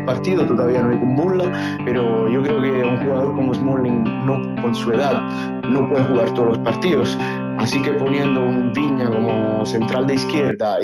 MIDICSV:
0, 0, Header, 1, 2, 480
1, 0, Start_track
1, 0, Tempo, 522876
1, 1802, Time_signature, 4, 2, 24, 8
1, 9651, End_track
2, 0, Start_track
2, 0, Title_t, "Clean electric guitar"
2, 0, Program_c, 0, 27
2, 0, Note_on_c, 0, 43, 84
2, 0, Note_on_c, 0, 50, 88
2, 330, Note_off_c, 0, 43, 0
2, 333, Note_off_c, 0, 50, 0
2, 365, Note_on_c, 0, 43, 82
2, 370, Note_on_c, 0, 52, 100
2, 652, Note_off_c, 0, 43, 0
2, 654, Note_off_c, 0, 52, 0
2, 686, Note_on_c, 0, 43, 77
2, 689, Note_on_c, 0, 50, 82
2, 828, Note_off_c, 0, 43, 0
2, 830, Note_off_c, 0, 50, 0
2, 843, Note_on_c, 0, 43, 71
2, 849, Note_on_c, 0, 50, 86
2, 1291, Note_off_c, 0, 43, 0
2, 1294, Note_off_c, 0, 50, 0
2, 1317, Note_on_c, 0, 43, 73
2, 1325, Note_on_c, 0, 50, 77
2, 1607, Note_off_c, 0, 43, 0
2, 1611, Note_off_c, 0, 50, 0
2, 1640, Note_on_c, 0, 43, 71
2, 1647, Note_on_c, 0, 50, 79
2, 1785, Note_off_c, 0, 43, 0
2, 1789, Note_off_c, 0, 50, 0
2, 1797, Note_on_c, 0, 48, 82
2, 1804, Note_on_c, 0, 55, 94
2, 2248, Note_off_c, 0, 48, 0
2, 2251, Note_off_c, 0, 55, 0
2, 2281, Note_on_c, 0, 48, 79
2, 2287, Note_on_c, 0, 57, 92
2, 2570, Note_off_c, 0, 48, 0
2, 2572, Note_off_c, 0, 57, 0
2, 2598, Note_on_c, 0, 48, 67
2, 2607, Note_on_c, 0, 55, 78
2, 2745, Note_off_c, 0, 48, 0
2, 2749, Note_off_c, 0, 55, 0
2, 2759, Note_on_c, 0, 43, 91
2, 2765, Note_on_c, 0, 50, 93
2, 3209, Note_off_c, 0, 43, 0
2, 3212, Note_off_c, 0, 50, 0
2, 3237, Note_on_c, 0, 43, 83
2, 3243, Note_on_c, 0, 50, 85
2, 3528, Note_off_c, 0, 43, 0
2, 3531, Note_off_c, 0, 50, 0
2, 3561, Note_on_c, 0, 43, 75
2, 3565, Note_on_c, 0, 50, 70
2, 3706, Note_off_c, 0, 43, 0
2, 3708, Note_off_c, 0, 50, 0
2, 3723, Note_on_c, 0, 48, 72
2, 3724, Note_on_c, 0, 55, 90
2, 4171, Note_off_c, 0, 48, 0
2, 4171, Note_off_c, 0, 55, 0
2, 4193, Note_on_c, 0, 48, 70
2, 4200, Note_on_c, 0, 57, 87
2, 4486, Note_off_c, 0, 48, 0
2, 4489, Note_off_c, 0, 57, 0
2, 4530, Note_on_c, 0, 48, 67
2, 4534, Note_on_c, 0, 55, 75
2, 4670, Note_off_c, 0, 48, 0
2, 4672, Note_off_c, 0, 55, 0
2, 4681, Note_on_c, 0, 48, 72
2, 4688, Note_on_c, 0, 55, 83
2, 5130, Note_off_c, 0, 48, 0
2, 5133, Note_off_c, 0, 55, 0
2, 5171, Note_on_c, 0, 48, 71
2, 5173, Note_on_c, 0, 55, 67
2, 5454, Note_off_c, 0, 48, 0
2, 5455, Note_off_c, 0, 55, 0
2, 5482, Note_on_c, 0, 48, 66
2, 5487, Note_on_c, 0, 55, 76
2, 5626, Note_off_c, 0, 48, 0
2, 5629, Note_off_c, 0, 55, 0
2, 5639, Note_on_c, 0, 48, 83
2, 5646, Note_on_c, 0, 55, 89
2, 6089, Note_off_c, 0, 48, 0
2, 6092, Note_off_c, 0, 55, 0
2, 6128, Note_on_c, 0, 48, 80
2, 6131, Note_on_c, 0, 57, 81
2, 6413, Note_off_c, 0, 48, 0
2, 6415, Note_off_c, 0, 57, 0
2, 6442, Note_on_c, 0, 48, 72
2, 6446, Note_on_c, 0, 55, 73
2, 6587, Note_off_c, 0, 48, 0
2, 6589, Note_off_c, 0, 55, 0
2, 6602, Note_on_c, 0, 48, 88
2, 6608, Note_on_c, 0, 55, 84
2, 7051, Note_off_c, 0, 48, 0
2, 7053, Note_off_c, 0, 55, 0
2, 7084, Note_on_c, 0, 48, 74
2, 7089, Note_on_c, 0, 55, 82
2, 7371, Note_off_c, 0, 48, 0
2, 7374, Note_off_c, 0, 55, 0
2, 7398, Note_on_c, 0, 48, 67
2, 7403, Note_on_c, 0, 55, 75
2, 7545, Note_off_c, 0, 48, 0
2, 7547, Note_off_c, 0, 55, 0
2, 7563, Note_on_c, 0, 48, 76
2, 7567, Note_on_c, 0, 55, 88
2, 8011, Note_off_c, 0, 48, 0
2, 8013, Note_off_c, 0, 55, 0
2, 8050, Note_on_c, 0, 48, 73
2, 8053, Note_on_c, 0, 57, 84
2, 8334, Note_off_c, 0, 48, 0
2, 8336, Note_off_c, 0, 57, 0
2, 8373, Note_on_c, 0, 48, 67
2, 8374, Note_on_c, 0, 55, 76
2, 8508, Note_off_c, 0, 48, 0
2, 8513, Note_off_c, 0, 55, 0
2, 8519, Note_on_c, 0, 48, 69
2, 8528, Note_on_c, 0, 55, 86
2, 8969, Note_off_c, 0, 48, 0
2, 8973, Note_off_c, 0, 55, 0
2, 9004, Note_on_c, 0, 48, 65
2, 9012, Note_on_c, 0, 55, 77
2, 9291, Note_off_c, 0, 48, 0
2, 9295, Note_off_c, 0, 55, 0
2, 9325, Note_on_c, 0, 48, 66
2, 9330, Note_on_c, 0, 55, 77
2, 9468, Note_off_c, 0, 48, 0
2, 9470, Note_off_c, 0, 55, 0
2, 9488, Note_on_c, 0, 48, 81
2, 9491, Note_on_c, 0, 55, 80
2, 9651, Note_off_c, 0, 48, 0
2, 9651, Note_off_c, 0, 55, 0
2, 9651, End_track
0, 0, End_of_file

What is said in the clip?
partidos, todavía no hay con pero yo creo que un jugador como Smalling, no, con su edad, no puede jugar todos los partidos. Así que poniendo un Viña como central de izquierda